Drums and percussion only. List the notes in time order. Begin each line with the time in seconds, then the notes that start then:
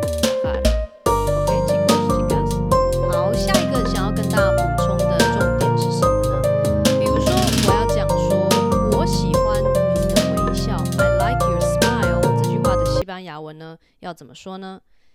0.03 cross-stick, closed hi-hat
0.08 closed hi-hat
0.13 closed hi-hat
0.18 closed hi-hat
0.23 finger snap, snare, closed hi-hat
0.54 cross-stick
0.65 kick, snare
1.06 closed hi-hat, crash
1.27 closed hi-hat
1.47 closed hi-hat
1.68 closed hi-hat
1.88 finger snap, snare, closed hi-hat
2.10 closed hi-hat
2.30 closed hi-hat
2.51 closed hi-hat
2.72 closed hi-hat
2.93 closed hi-hat
3.13 closed hi-hat
3.34 closed hi-hat, open hi-hat
3.40 closed hi-hat
3.47 closed hi-hat
3.54 finger snap, snare, closed hi-hat
3.75 closed hi-hat
3.85 cross-stick
3.95 closed hi-hat
4.17 closed hi-hat
4.23 closed hi-hat
4.30 closed hi-hat
4.37 closed hi-hat
4.58 closed hi-hat
4.78 closed hi-hat
4.99 closed hi-hat
5.19 finger snap, snare, closed hi-hat
5.41 closed hi-hat
5.61 closed hi-hat
5.82 closed hi-hat
6.02 closed hi-hat
6.24 closed hi-hat
6.44 closed hi-hat
6.65 closed hi-hat
6.85 finger snap, snare, closed hi-hat
7.06 closed hi-hat
7.16 cross-stick
7.26 snare, closed hi-hat
7.32 snare
7.37 snare
7.42 snare
7.47 snare, closed hi-hat
7.53 snare
7.58 snare
7.63 snare
7.68 closed hi-hat
7.89 closed hi-hat
8.09 closed hi-hat
8.30 closed hi-hat
8.51 finger snap, snare, closed hi-hat
8.72 closed hi-hat
8.92 closed hi-hat
9.13 closed hi-hat
9.34 closed hi-hat
9.55 closed hi-hat
9.75 closed hi-hat
9.96 closed hi-hat, open hi-hat
10.03 closed hi-hat
10.09 closed hi-hat
10.16 finger snap, snare, closed hi-hat
10.37 closed hi-hat
10.47 cross-stick
10.57 closed hi-hat
10.78 closed hi-hat
10.85 closed hi-hat
10.92 closed hi-hat
10.99 closed hi-hat
11.20 closed hi-hat
11.40 closed hi-hat
11.61 closed hi-hat
11.82 finger snap, snare, closed hi-hat
12.03 closed hi-hat
12.23 closed hi-hat
12.44 closed hi-hat
12.65 closed hi-hat
12.86 closed hi-hat